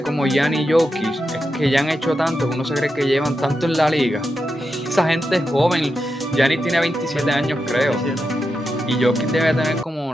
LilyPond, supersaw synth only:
\new Staff \with { instrumentName = "Supersaw synth" } { \time 4/4 \key b \minor \tempo 4 = 122 r16 g''16 r16 a''16 r8. g''16 r16 e''8. r4 | cis'''16 r16 d'''8 r16 e'''8. r16 d'''16 r16 fis'''8 r8. | r16 d'''16 r16 e'''16 r8. d'''16 r16 e'''8. r4 | b''16 r16 d'''8 r16 d'''8. b''16 r16 d'''8 r16 d'''8. |
b''16 r16 d'''8 r16 d'''8. b''16 r16 d'''8 r16 d'''8. | }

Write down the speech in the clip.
como Gianni Jokic es que ya han hecho tanto que uno se cree que llevan tanto en la liga. Esa gente es joven. Gianni tiene 27 Vein- años, creo. 27. Y Jokic debe tener como